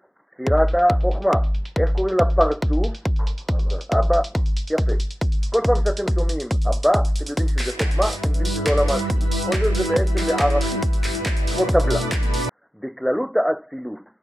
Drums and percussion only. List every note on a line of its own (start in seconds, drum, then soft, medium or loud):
0.47 kick loud
0.47 closed hi-hat medium
0.57 closed hi-hat soft
0.68 closed hi-hat medium
0.79 closed hi-hat soft
0.90 kick loud
0.90 closed hi-hat medium
1.01 closed hi-hat soft
1.11 closed hi-hat medium
1.22 closed hi-hat soft
1.33 kick loud
1.33 closed hi-hat medium
1.44 closed hi-hat soft
1.54 closed hi-hat medium
1.65 closed hi-hat medium
1.76 kick loud
1.76 closed hi-hat medium
1.87 closed hi-hat soft
1.98 closed hi-hat medium
2.08 closed hi-hat soft
2.19 kick loud
2.19 closed hi-hat medium
2.30 closed hi-hat soft
2.41 closed hi-hat medium
2.52 closed hi-hat soft
2.62 kick loud
2.62 closed hi-hat medium
2.73 closed hi-hat medium
2.84 closed hi-hat medium
2.95 closed hi-hat soft
3.05 kick loud
3.05 closed hi-hat medium
3.16 closed hi-hat soft
3.27 closed hi-hat medium
3.38 closed hi-hat soft
3.49 kick loud
3.49 closed hi-hat medium
3.59 closed hi-hat soft
3.70 closed hi-hat medium
3.81 closed hi-hat soft
3.92 kick loud
3.92 closed hi-hat medium
4.03 closed hi-hat soft
4.13 closed hi-hat medium
4.24 closed hi-hat soft
4.35 kick loud
4.35 closed hi-hat medium
4.46 closed hi-hat soft
4.57 closed hi-hat medium
4.67 closed hi-hat soft
4.78 kick loud
4.78 closed hi-hat medium
4.89 closed hi-hat soft
5.00 closed hi-hat medium
5.11 closed hi-hat soft
5.21 kick loud
5.21 closed hi-hat medium
5.32 closed hi-hat soft
5.43 closed hi-hat medium
5.54 closed hi-hat soft
5.64 kick loud
5.64 closed hi-hat medium
5.75 closed hi-hat soft
5.86 closed hi-hat medium
5.97 closed hi-hat soft
6.08 kick loud
6.08 closed hi-hat medium
6.18 closed hi-hat soft
6.29 closed hi-hat medium
6.40 closed hi-hat soft
6.51 kick loud
6.51 closed hi-hat medium
6.62 closed hi-hat soft
6.72 closed hi-hat medium
6.83 closed hi-hat soft
6.94 kick loud
6.94 closed hi-hat medium
7.05 closed hi-hat soft
7.16 closed hi-hat medium
7.26 closed hi-hat soft
7.37 kick loud
7.37 closed hi-hat medium
7.48 closed hi-hat soft
7.59 clap medium
7.59 open hi-hat medium
7.70 closed hi-hat soft
7.80 kick loud
7.80 clap loud
7.80 closed hi-hat medium
7.91 closed hi-hat soft
8.02 open hi-hat loud
8.13 closed hi-hat soft
8.23 kick loud
8.23 closed hi-hat medium
8.34 closed hi-hat soft
8.45 open hi-hat loud
8.56 closed hi-hat soft
8.67 kick loud
8.67 clap loud
8.67 closed hi-hat medium
8.78 closed hi-hat soft
8.88 open hi-hat loud
8.99 closed hi-hat soft
9.10 kick loud
9.10 closed hi-hat medium
9.21 closed hi-hat soft
9.31 open hi-hat medium
9.42 closed hi-hat soft
9.53 kick loud
9.53 clap loud
9.53 closed hi-hat medium
9.64 closed hi-hat soft
9.75 open hi-hat medium
9.86 closed hi-hat soft
9.96 kick loud
9.96 closed hi-hat medium
10.07 closed hi-hat soft
10.18 clap medium
10.18 open hi-hat medium
10.29 closed hi-hat soft
10.39 kick loud
10.39 clap loud
10.39 closed hi-hat medium
10.50 closed hi-hat medium
10.61 open hi-hat loud
10.72 closed hi-hat soft
10.82 kick loud
10.82 closed hi-hat medium
10.93 closed hi-hat medium
11.04 clap medium
11.04 open hi-hat medium
11.15 closed hi-hat medium
11.26 kick loud
11.26 clap loud
11.26 closed hi-hat medium
11.37 closed hi-hat medium
11.47 open hi-hat medium
11.58 closed hi-hat soft
11.69 kick loud
11.69 closed hi-hat medium
11.80 closed hi-hat soft
11.90 open hi-hat medium
12.01 closed hi-hat medium
12.12 kick loud
12.12 clap loud
12.12 closed hi-hat medium
12.23 closed hi-hat soft
12.34 open hi-hat loud
12.45 closed hi-hat soft